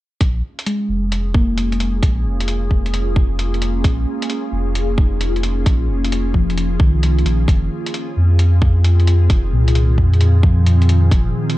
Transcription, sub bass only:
0.21 A#1
0.89 F1
2.03 A#1
2.25 F1
2.71 F1
3.84 A#1
4.52 F1
5.66 A#1
5.88 F1
6.34 F1
6.80 C2
7.25 A#1
7.48 F1
8.17 F2
9.30 F1
9.52 C2
9.98 F2
11.12 F1

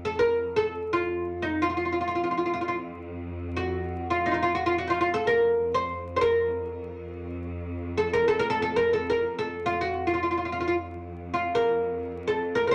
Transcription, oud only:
0.05 A4
0.19 A#4
0.56 A4
0.93 F4
1.42 D#4
1.62 F4
1.70 F4
1.77 F4
1.85 F4
1.92 F4
2.01 F4
2.08 F4
2.15 F4
2.24 F4
2.31 F4
2.38 F4
2.46 F4
2.54 F4
2.61 F4
2.68 F4
3.57 F#4
4.10 F4
4.26 D#4
4.31 D#4 F4
4.43 F4
4.55 F#4
4.66 F4
4.78 F#4
4.87 D#4 F4
5.01 F4
5.14 A4
5.27 A#4
5.75 C5
6.16 C5
6.21 A#4
7.97 A4
8.13 A#4
8.28 A4
8.39 A#4
8.50 A4
8.62 A4
8.76 A#4
8.93 A4
9.10 A#4
9.39 A4
9.66 F4
9.81 F#4
10.07 F4
10.14 F4
10.23 F4
10.31 F4
10.38 F4
10.45 F4
10.52 F4
10.60 F4
10.68 F4
11.34 F4
11.55 A#4
12.27 A4
12.55 A#4
12.67 A#4 C5

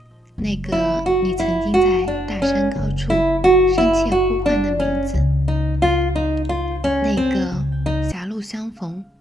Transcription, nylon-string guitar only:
0.72 E4
1.06 F#4
1.40 E4
1.74 F#4
2.08 D4
2.42 C#4
3.10 E4
3.44 F#4
3.78 E4
4.12 F#4
4.46 D4
4.80 C#4
5.48 D#4
5.82 F4
6.16 D#4
6.49 F4
6.84 C#4
7.17 C4
7.86 D#4

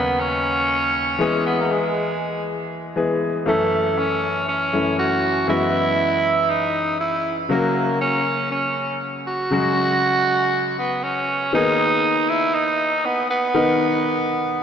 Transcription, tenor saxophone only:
Already playing: B3
0.20 C#4
1.46 B3
1.60 A#3 B3
1.66 A#3
1.71 G#3
3.48 A3
3.98 C#4
4.49 C#4
4.99 F#4
5.49 E4
6.50 D#4
7.00 E4
7.51 A#3
8.01 C#4
8.51 C#4
9.27 F#4
10.79 B3
11.04 C#4
11.54 D#4
12.29 E4
12.54 D#4
13.05 B3
13.30 B3

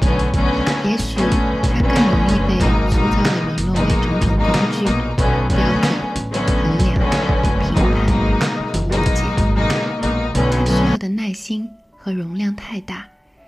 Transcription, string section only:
0.01 D3 F#3 A3 B3 C#4
0.34 D3 F#3 A3 B3 C#4
1.15 D3 F#3 A3 B3 C#4
1.81 D3 F#3 A3 B3 C#4
2.58 B2 F#3 G#3 A#3 D#4
2.91 B2 F#3 G#3 A#3 D#4
3.74 B2 F#3 G#3 A#3 D#4
4.37 B2 F#3 G#3 A#3 D#4
4.83 B2 F#3 G#3 A#3 D#4
5.17 D3 F#3 A3 B3 C#4
5.50 D3 F#3 A3 B3 C#4
6.31 D3 F#3 A3 B3 C#4
6.97 D3 F#3 A3 B3 C#4
7.74 B2 F#3 G#3 A#3 D#4
8.07 B2 F#3 G#3 A#3 D#4
8.90 B2 F#3 G#3 A#3 D#4
9.53 B2 F#3 G#3 A#3 D#4
9.99 B2 F#3 G#3 A#3 D#4
10.33 D3 F#3 A3 B3 C#4
10.66 D3 F#3 A3 B3 C#4

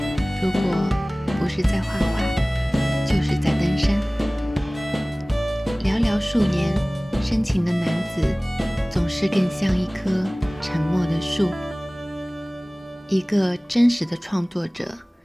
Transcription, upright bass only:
0.18 G1
0.91 D2
1.64 A1
2.01 A1
2.38 B1
2.74 C#2
3.11 D2
3.84 A1
4.57 D2
5.30 A1
6.03 G1
6.39 D2
6.77 C#2
7.13 B1
7.50 A1
8.23 E1
8.96 D2
9.69 A1
10.42 D2

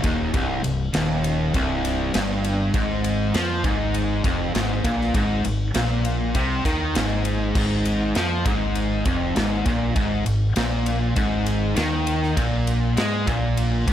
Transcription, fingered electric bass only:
0.04 D#1
0.34 C1
0.64 C1
0.94 D#1
1.55 C1
2.15 G1
2.74 G#1
3.34 F2
3.64 G#1
4.24 F1
4.55 G#1
4.84 A#1
5.15 G#1
5.45 G#1
5.75 A#1
6.35 C2
6.65 D#2
6.96 G#1
7.56 G#1
8.16 F2
8.46 G#1
9.06 F1
9.37 G#1
9.66 A#1
9.97 G#1
10.27 G#1
10.57 A#1
11.17 G#1
11.76 D#2
12.38 A#1
12.97 G#2
13.28 A#1
13.88 G#1

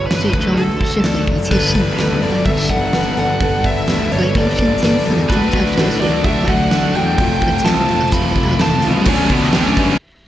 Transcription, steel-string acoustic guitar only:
Already playing: G2 G3
0.10 D4
0.33 D3
0.57 F#4
0.80 A3
1.04 D4
1.28 D3
1.50 G3 B3 D4 A4
1.74 B3 D4 A4
1.97 G3 B3 D4 A4
2.22 B3 D4 A4
2.46 G3 B3 D4 A4
2.69 B3 D4 A4
2.92 G3 B3 D4 A4
3.16 B3 D4 A4
3.39 G3 B3 D4 A4
3.63 B3 D4 A4
3.87 G3 B3 D4 A4
4.11 B3 D4 A4
4.35 G3 B3 D4 A4
4.58 B3 D4 A4
4.81 G3 B3 D4 A4
5.05 B3 D4 A4
5.29 D3 A3 D4 F#4
5.53 A3 D4 F#4
5.77 D3 A3 D4 F#4
6.00 A3 D4 F#4
6.24 D3 A3 D4 F#4
6.47 A3 D4 F#4
6.71 D3 A3 D4 F#4
6.95 A3 D4 F#4
7.18 F2 C3 F3 A3 C4 F4
7.41 F3 A3 C4 F4
7.64 F2 C3 F3 A3 C4 F4
7.89 F3 A3 C4 F4
8.13 F3 A3 C4 F4
8.36 F3 A3 C4 F4
8.59 F2 C3 F3 A3 C4 F4
8.83 F3 A3 C4 F4

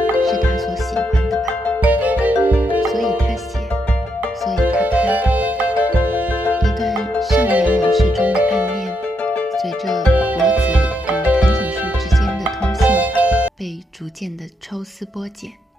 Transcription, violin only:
Already playing: F4
0.14 F4
1.83 A#4
2.01 A4
2.20 G4
2.38 D4
2.72 F4
2.88 F4
4.59 F4
4.75 A4
4.93 C5
5.09 D5
5.25 C5
5.59 C5
5.77 A4
5.92 F4
7.31 A4
7.47 G4
7.64 F4
7.82 F4
8.18 G4
8.35 A4
10.06 G4
10.41 C5
11.07 A4
11.24 G4
12.82 C5
13.16 C5

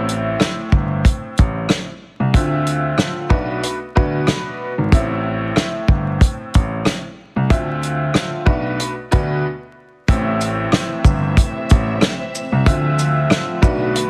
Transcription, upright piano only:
Already playing: A2 A3 C4 E4 E5
2.34 D3 A3 C4 F4 E5
3.29 B2 A3 D4 F#4 B4
3.95 B2 A3 D4 F#4 B4
4.92 A2 A3 C4 E4 E5
7.50 D3 A3 C4 F4 E5
8.45 B2 A3 D4 F#4 B4
9.11 B2 A3 D4 F#4 B4
10.09 A2 A3 C4 E4 E5
12.66 D3 A3 C4 F4 E5
13.61 B2 A3 D4 F#4 B4

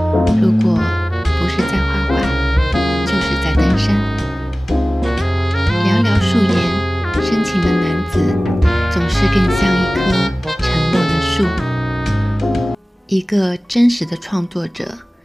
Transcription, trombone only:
Already playing: D#4
0.76 G#2
1.11 A#2
1.27 C3
1.60 C#3
2.08 D#3
2.23 C#3
2.56 D#3
2.73 C#3
3.06 C#3
3.57 A#2
3.72 F#2
5.03 A#2
5.19 C3
5.54 C#3
5.70 F3
6.04 C#3
6.18 C3
6.54 C3
7.02 G#2
7.16 C3
8.63 A#2
8.97 A#2
9.13 C#3
9.48 C#3
9.95 D#3
10.12 C#3
10.44 D#3
10.62 B2
10.94 C#3
11.43 A2
11.58 F#2

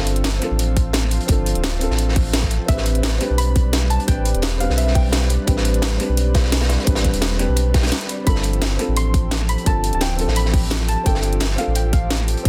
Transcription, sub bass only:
Already playing: G1
0.51 A1
1.29 G1
1.55 D1
1.90 A1
2.68 A1
3.30 B1
4.08 A1
4.35 E1
4.70 B1
5.48 A1
6.09 B1
6.87 A1
7.14 E1
7.49 B1
8.27 G1
8.88 A1
9.66 G1
9.93 D1
10.28 A1
11.06 G1
11.67 A1
12.45 G1

